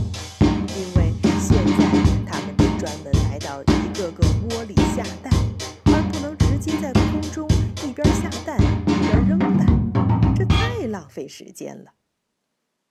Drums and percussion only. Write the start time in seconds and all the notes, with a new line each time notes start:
0.14 open hi-hat
0.41 kick, snare
0.68 open hi-hat
0.96 kick
1.23 snare, open hi-hat
1.50 kick, snare
1.66 snare
1.79 snare
1.93 snare
2.05 kick, closed hi-hat
2.33 snare, closed hi-hat
2.59 kick, snare, closed hi-hat
2.86 closed hi-hat
3.13 kick, closed hi-hat
3.41 closed hi-hat
3.68 kick, snare, closed hi-hat
3.95 closed hi-hat
4.22 kick, closed hi-hat
4.50 closed hi-hat
4.77 kick, snare, closed hi-hat
5.04 closed hi-hat
5.31 kick, closed hi-hat
5.60 closed hi-hat
5.86 kick, snare, closed hi-hat
6.13 closed hi-hat
6.40 kick, closed hi-hat
6.68 snare, closed hi-hat
6.95 kick, snare, closed hi-hat
7.23 closed hi-hat
7.49 kick, closed hi-hat
7.77 closed hi-hat
8.04 kick, snare, closed hi-hat
8.32 closed hi-hat
8.59 kick, snare
8.87 snare
9.01 snare
9.13 kick, high tom
9.40 high tom
9.54 mid tom
9.68 kick, mid tom
9.95 mid tom
10.09 mid tom
10.23 kick, mid tom
10.50 kick, crash